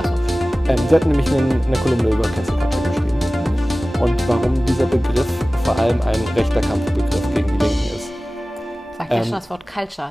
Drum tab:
CC |--------------------------------|--------------------------------|--------------------------------|----------------------------x---|
RD |----x-------x-------x-------x---|----x-------x-------x-------x---|----x-------x-------x-------x---|----x-------x-------x-----------|
HH |x-x-o-x-x-x-o-x-x-x-oxx-x-x-o-o-|x-x-o-x-x-x-o-x-x-x-oxx-x-x-o-x-|x-x-o-x-x-x-o-x-x-x-oxx-x-x-o-o-|x-x-o-x-x-x-o-x-x-x-oxx-x-x-----|
BD |o-------o-------o-------o-------|o-------o-------o-------o-------|o-------o-------o-------o-------|o-------o-------o-------o---o---|

CC |--------------------------------|
RD |--------------------------------|
HH |--------------------------------|
BD |--------------------------------|